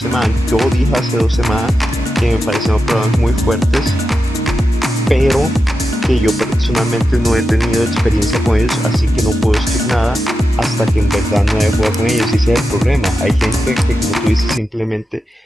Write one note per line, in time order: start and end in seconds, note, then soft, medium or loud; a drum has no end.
0.00 12.29 C#3 medium
0.00 4.55 G#3 medium
0.00 4.54 A#3 medium
0.00 0.68 F4 medium
0.11 0.22 A#3 medium
0.11 cabasa soft
0.23 0.35 A#4 medium
0.23 kick loud
0.23 clap medium
0.23 mid tom medium
0.23 cabasa medium
0.36 0.56 A#1 medium
0.36 cabasa soft
0.47 0.59 D#4 medium
0.47 cabasa medium
0.60 0.70 D#2 medium
0.60 0.66 F4 medium
0.60 clap medium
0.60 cabasa soft
0.71 0.92 A#1 medium
0.71 0.83 A#3 medium
0.71 12.29 D#4 medium
0.71 kick loud
0.71 cabasa medium
0.85 cabasa soft
0.96 1.30 A#2 medium
0.96 1.03 C#4 medium
0.96 clap medium
0.96 cabasa medium
1.09 cabasa soft
1.20 kick loud
1.20 cabasa medium
1.33 1.43 A#1 medium
1.33 1.43 A#3 medium
1.33 cabasa soft
1.44 1.55 A#1 medium
1.44 1.56 C#4 medium
1.44 clap medium
1.44 mid tom medium
1.44 cabasa loud
1.58 cabasa soft
1.69 1.89 A#1 loud
1.69 1.81 A#3 medium
1.69 kick loud
1.69 mid tom medium
1.69 cabasa soft
1.82 1.88 C#4 medium
1.82 clap medium
1.82 cabasa soft
1.93 2.03 A#1 medium
1.93 2.00 C#4 loud
1.93 cabasa medium
2.06 2.16 A#3 loud
2.06 cabasa soft
2.17 2.29 A#4 medium
2.17 kick loud
2.17 clap medium
2.17 mid tom medium
2.17 cabasa medium
2.30 cabasa soft
2.41 2.53 D#4 medium
2.41 cabasa loud
2.54 2.60 F4 medium
2.54 clap medium
2.54 cabasa soft
2.65 2.77 A#3 medium
2.65 kick loud
2.65 cabasa medium
2.78 cabasa soft
2.89 3.23 A#2 medium
2.89 2.96 C#4 medium
2.89 clap medium
2.89 cabasa medium
3.03 cabasa soft
3.14 kick loud
3.14 cabasa soft
3.27 3.36 A#1 medium
3.27 3.37 A#3 medium
3.27 cabasa soft
3.38 3.49 A#1 medium
3.38 3.49 C#4 medium
3.38 mid tom medium
3.38 cabasa medium
3.51 cabasa soft
3.62 3.74 A#3 medium
3.62 kick loud
3.62 cabasa medium
3.75 3.81 C#4 medium
3.75 clap medium
3.75 cabasa soft
3.86 3.97 F2 medium
3.86 3.93 C#4 loud
3.86 mid tom medium
3.86 cabasa medium
3.99 4.09 A#3 loud
3.99 cabasa soft
4.10 4.23 A#4 medium
4.10 kick loud
4.10 clap medium
4.10 mid tom medium
4.10 cabasa medium
4.24 cabasa soft
4.35 4.46 D#4 medium
4.35 cabasa medium
4.47 4.57 F1 loud
4.47 4.54 F4 medium
4.47 clap medium
4.47 cabasa soft
4.59 4.79 A#1 loud
4.59 12.29 D#3 medium
4.59 12.29 G#3 medium
4.59 4.70 A#3 medium
4.59 kick loud
4.59 cabasa soft
4.72 cabasa soft
4.83 5.17 A#2 medium
4.83 4.90 C#4 loud
4.83 clap medium
4.83 open hi-hat medium
4.83 cabasa medium
4.96 cabasa soft
5.07 kick loud
5.07 cabasa soft
5.20 5.30 A#1 medium
5.20 5.30 A#3 medium
5.20 cabasa soft
5.31 5.42 A#1 medium
5.31 5.43 C#4 medium
5.31 clap medium
5.31 mid tom medium
5.31 open hi-hat medium
5.31 cabasa medium
5.44 5.55 A#3 medium
5.44 cabasa soft
5.55 5.76 A#1 loud
5.55 kick loud
5.55 mid tom medium
5.55 cabasa soft
5.68 5.75 C#4 medium
5.68 clap medium
5.68 cabasa soft
5.80 5.90 A#1 medium
5.80 5.87 C#4 loud
5.80 open hi-hat medium
5.80 cabasa medium
5.93 6.03 A#3 loud
5.93 cabasa soft
6.04 6.16 A#4 medium
6.04 kick loud
6.04 clap medium
6.04 mid tom medium
6.04 cabasa medium
6.17 cabasa soft
6.28 6.40 D#4 medium
6.28 open hi-hat medium
6.28 cabasa medium
6.41 6.47 F4 medium
6.41 clap medium
6.41 cabasa soft
6.52 6.64 A#3 medium
6.52 kick loud
6.52 cabasa soft
6.65 cabasa soft
6.76 7.10 A#2 medium
6.76 6.83 C#4 loud
6.76 clap medium
6.76 open hi-hat medium
6.76 cabasa medium
6.89 cabasa soft
7.01 kick loud
7.01 cabasa soft
7.13 7.23 A#1 medium
7.13 7.24 A#3 medium
7.13 cabasa soft
7.25 7.36 A#1 medium
7.25 7.37 C#4 medium
7.25 mid tom medium
7.25 open hi-hat medium
7.25 cabasa medium
7.38 7.49 A#3 medium
7.38 cabasa soft
7.49 kick loud
7.49 cabasa soft
7.62 7.68 C#4 medium
7.62 clap medium
7.62 cabasa soft
7.73 7.84 F2 medium
7.73 7.80 C#4 loud
7.73 mid tom medium
7.73 open hi-hat medium
7.73 cabasa medium
7.86 7.96 A#3 loud
7.86 cabasa soft
7.97 8.10 A#4 medium
7.97 kick loud
7.97 clap medium
7.97 mid tom medium
7.97 cabasa soft
8.10 8.30 A#1 medium
8.10 cabasa soft
8.22 8.33 D#4 medium
8.22 open hi-hat medium
8.22 cabasa medium
8.34 8.44 D#2 medium
8.34 8.41 F4 medium
8.34 clap medium
8.34 cabasa soft
8.46 8.66 A#1 loud
8.46 8.57 A#3 medium
8.46 kick loud
8.46 cabasa medium
8.59 cabasa soft
8.70 9.04 A#2 medium
8.70 8.77 C#4 loud
8.70 clap medium
8.70 open hi-hat medium
8.70 cabasa medium
8.83 cabasa soft
8.94 kick loud
8.94 cabasa soft
9.07 9.17 A#1 medium
9.07 9.18 A#3 medium
9.07 cabasa soft
9.18 9.29 A#1 medium
9.18 9.30 C#4 medium
9.18 mid tom medium
9.18 open hi-hat medium
9.18 cabasa medium
9.31 9.42 A#3 medium
9.31 cabasa soft
9.43 9.63 A#1 loud
9.43 kick loud
9.43 mid tom medium
9.43 cabasa soft
9.55 9.62 C#4 medium
9.55 clap medium
9.55 cabasa soft
9.67 9.78 A#1 medium
9.67 9.74 C#4 loud
9.67 open hi-hat medium
9.67 cabasa medium
9.80 9.90 A#3 loud
9.80 cabasa soft
9.91 10.03 A#4 medium
9.91 kick loud
9.91 clap medium
9.91 mid tom loud
9.91 cabasa soft
10.04 cabasa soft
10.15 10.27 D#4 medium
10.15 open hi-hat medium
10.15 cabasa medium
10.28 10.34 F4 medium
10.28 clap medium
10.28 cabasa soft
10.39 10.51 A#3 medium
10.39 kick loud
10.39 cabasa medium
10.53 cabasa soft
10.63 10.97 A#2 medium
10.63 10.70 C#4 medium
10.63 clap medium
10.63 open hi-hat medium
10.63 cabasa medium
10.77 cabasa soft
10.88 kick loud
10.88 cabasa medium
11.00 11.10 A#1 loud
11.00 11.11 A#3 medium
11.00 cabasa soft
11.12 11.23 A#1 medium
11.12 11.23 C#4 medium
11.12 clap medium
11.12 mid tom medium
11.12 open hi-hat medium
11.12 cabasa medium
11.25 11.36 A#3 medium
11.25 cabasa soft
11.36 kick loud
11.36 cabasa soft
11.49 11.55 C#4 medium
11.49 clap medium
11.49 cabasa soft
11.60 11.71 D#2 medium
11.60 11.67 C#4 loud
11.60 mid tom medium
11.60 open hi-hat medium
11.60 cabasa medium
11.73 11.83 A#1 loud
11.73 11.83 A#3 loud
11.73 cabasa soft
11.84 11.96 A#4 medium
11.84 clap medium
11.84 mid tom medium
11.84 cabasa medium
11.98 cabasa soft
12.09 12.20 D#4 medium
12.09 open hi-hat medium
12.09 high tom medium
12.09 cabasa medium
12.21 12.28 F4 medium
12.21 clap medium
12.21 mid tom medium
12.21 cabasa soft
12.33 12.54 A#1 loud
12.33 14.57 C#3 medium
12.33 14.57 G#3 medium
12.33 14.57 A#3 medium
12.33 12.44 A#3 medium
12.33 14.57 F4 medium
12.33 kick loud
12.33 muted conga soft
12.33 cabasa medium
12.46 cabasa soft
12.57 12.91 A#2 medium
12.57 12.64 C#4 medium
12.57 clap loud
12.57 open hi-hat medium
12.57 high conga loud
12.57 cabasa medium
12.70 muted conga soft
12.70 low conga loud
12.70 cabasa soft
12.81 kick loud
12.81 cabasa soft
12.94 13.04 A#1 loud
12.94 cabasa soft
13.05 13.16 A#1 medium
13.05 13.17 C#4 medium
13.05 clap medium
13.05 mid tom medium
13.05 open hi-hat medium
13.05 muted conga medium
13.05 low conga medium
13.05 cabasa loud
13.18 13.29 A#3 medium
13.18 cabasa soft
13.30 13.50 A#1 loud
13.30 kick loud
13.30 mid tom medium
13.30 low conga medium
13.30 cabasa medium
13.42 13.49 C#4 medium
13.42 clap loud
13.42 cabasa soft
13.54 13.65 A#1 medium
13.54 13.61 C#4 loud
13.54 open hi-hat medium
13.54 muted conga soft
13.54 low conga loud
13.54 cabasa medium
13.67 13.77 A#3 loud
13.67 high conga medium
13.67 cabasa soft
13.78 13.90 A#4 medium
13.78 kick loud
13.78 clap medium
13.78 mid tom medium
13.78 cabasa medium
13.91 14.01 A#3 medium
13.91 muted conga medium
13.91 cabasa soft
14.02 14.14 D#4 medium
14.02 open hi-hat medium
14.02 high conga medium
14.02 cabasa medium
14.15 14.21 F4 medium
14.15 clap medium
14.15 high conga medium
14.15 cabasa soft
14.26 14.38 A#3 medium
14.26 kick loud
14.26 muted conga soft
14.26 cabasa medium
14.40 cabasa soft
14.50 14.57 A#2 medium
14.50 14.57 C#4 loud
14.50 clap medium
14.50 open hi-hat medium
14.50 high conga loud
14.50 cabasa medium